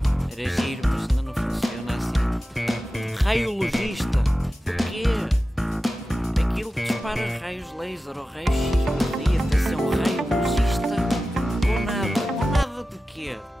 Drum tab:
CC |----------------|----------------|----------------|----------------|
HH |xxxx--xxx-xx-xxx|x-xx--xxxxxx--xx|xxxx--xxx-xx-xxx|x-xx-xxx--------|
CP |----x-------x---|----x-------x---|----x-------x---|----x-----------|
SD |----o-------o---|----o-------o---|----o-------o---|----o-----------|
BD |o-----o-o-------|o-------o------o|o-----o-o-------|o---------------|

CC |x---------------|----------------|
HH |--xx-xxxxxxx--xx|xxxx-xxxxxxx--xx|
CP |----x-------x---|----x-------x---|
SD |----o-------o---|----o-------o---|
BD |o-o---o-o-------|o-------o------o|